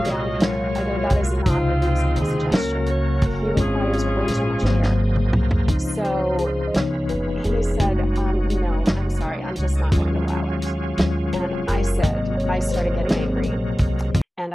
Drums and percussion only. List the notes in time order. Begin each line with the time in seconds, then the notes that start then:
0.05 snare, closed hi-hat
0.40 snare, closed hi-hat
0.75 closed hi-hat
1.10 kick, closed hi-hat
1.46 kick, closed hi-hat
1.82 closed hi-hat
2.16 closed hi-hat
2.52 snare, closed hi-hat
2.86 closed hi-hat
3.22 kick, closed hi-hat
3.57 kick, closed hi-hat
3.93 closed hi-hat
4.28 snare, closed hi-hat
4.65 snare
4.83 snare
5.16 mid tom
5.33 mid tom
5.51 floor tom
5.68 kick, closed hi-hat
6.04 closed hi-hat
6.38 closed hi-hat
6.74 snare, closed hi-hat
7.09 closed hi-hat
7.44 closed hi-hat
7.80 kick, closed hi-hat
8.15 closed hi-hat
8.50 closed hi-hat
8.85 snare, closed hi-hat
9.20 closed hi-hat
9.56 closed hi-hat
9.92 kick, closed hi-hat
10.28 closed hi-hat
10.62 closed hi-hat
10.98 snare, closed hi-hat
11.33 closed hi-hat
11.68 closed hi-hat
12.04 kick, closed hi-hat
12.40 closed hi-hat
12.74 snare, closed hi-hat
13.09 snare, closed hi-hat
13.43 closed hi-hat
13.78 kick, closed hi-hat
14.14 kick, closed hi-hat